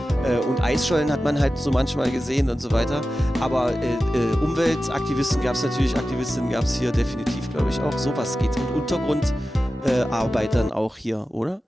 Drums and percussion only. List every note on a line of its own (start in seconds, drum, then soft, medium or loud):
0.10 kick medium
0.10 closed hi-hat medium
0.42 closed hi-hat medium
0.58 kick medium
0.75 snare medium
0.75 closed hi-hat medium
0.91 closed hi-hat soft
1.08 closed hi-hat medium
1.40 kick medium
1.40 closed hi-hat medium
1.73 kick medium
1.73 closed hi-hat medium
2.05 snare loud
2.05 closed hi-hat medium
2.21 closed hi-hat soft
2.38 kick medium
2.38 closed hi-hat medium
2.70 kick medium
2.70 closed hi-hat medium
3.03 closed hi-hat medium
3.19 kick medium
3.35 snare loud
3.35 closed hi-hat medium
3.68 closed hi-hat medium
4.00 kick medium
4.00 closed hi-hat medium
4.33 kick medium
4.33 closed hi-hat medium
4.66 snare loud
4.66 closed hi-hat medium
4.98 closed hi-hat medium
5.31 kick medium
5.31 closed hi-hat medium
5.63 closed hi-hat medium
5.80 kick medium
5.96 snare loud
5.96 closed hi-hat medium
6.29 closed hi-hat medium
6.61 kick medium
6.61 closed hi-hat medium
6.94 kick medium
6.94 closed hi-hat medium
7.26 snare loud
7.26 closed hi-hat medium
7.59 kick loud
7.59 closed hi-hat medium
7.92 closed hi-hat medium
8.25 closed hi-hat medium
8.41 kick medium
8.57 snare loud
8.57 closed hi-hat medium
8.90 closed hi-hat medium
9.22 kick medium
9.22 closed hi-hat medium
9.55 kick medium
9.55 closed hi-hat medium
9.87 snare loud
9.87 closed hi-hat medium
10.20 closed hi-hat medium
10.53 kick medium
10.53 closed hi-hat medium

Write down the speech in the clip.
Äh, und Eisschollen hat man halt so manchmal gesehen und so weiter. Aber äh, äh, Umweltaktivisten gab es natürlich, Aktivistinnen gab es hier definitiv, glaube ich, auch. Sowas geht. Und Untergrund äh, Arbeitern auch hier, oder?